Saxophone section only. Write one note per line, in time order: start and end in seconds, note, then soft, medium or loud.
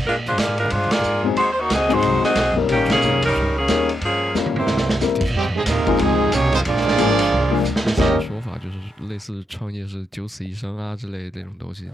0.07 0.16 G#3 medium
0.07 0.16 D4 medium
0.07 0.16 F4 medium
0.07 0.16 A#4 medium
0.28 0.39 G#3 medium
0.28 0.38 D4 medium
0.28 0.38 F4 medium
0.28 0.39 C5 medium
0.39 0.59 A#3 medium
0.39 0.59 F4 medium
0.39 0.59 G#4 medium
0.39 0.59 D5 medium
0.59 0.71 G#3 medium
0.59 0.71 D4 medium
0.59 0.70 F4 medium
0.59 0.71 A#4 medium
0.72 0.92 G#3 medium
0.72 0.92 D4 medium
0.72 0.92 F4 medium
0.72 0.92 C5 loud
0.92 1.25 A#3 medium
0.92 1.25 F4 medium
0.92 1.25 G#4 medium
0.92 1.25 D5 loud
1.38 1.52 G#3 medium
1.38 1.52 D#4 medium
1.38 1.52 F#4 medium
1.38 1.51 C5 loud
1.53 1.58 C5 medium
1.60 1.72 A#3 medium
1.60 1.71 D#4 medium
1.60 1.72 F#4 medium
1.60 1.71 C#5 medium
1.73 1.92 C4 medium
1.73 1.92 F#4 medium
1.73 1.92 G#4 medium
1.73 1.92 D#5 loud
1.93 2.25 G#3 medium
1.93 2.25 D#4 medium
1.93 2.24 F#4 medium
1.93 2.25 C5 loud
2.25 2.55 C4 medium
2.25 2.55 F#4 medium
2.25 2.55 G#4 medium
2.25 2.55 D#5 loud
2.72 2.90 D#3 medium
2.72 2.90 A#3 medium
2.72 2.90 C#4 medium
2.72 2.90 G4 medium
2.91 3.22 D#3 medium
2.91 3.21 A#3 medium
2.91 3.22 C#4 medium
2.91 3.22 G#4 medium
3.26 3.56 G3 medium
3.26 3.55 C#4 medium
3.26 3.55 D#4 medium
3.26 3.55 A#4 medium
3.59 3.90 D#3 medium
3.59 3.90 A#3 medium
3.59 3.90 C#4 medium
3.59 3.90 G#4 medium
4.04 4.34 F3 medium
4.04 4.34 A#3 medium
4.04 4.34 C#4 medium
4.04 4.34 G#4 medium
4.59 4.99 A#3 medium
4.59 4.99 E4 medium
4.59 4.99 G4 medium
4.59 4.99 C5 medium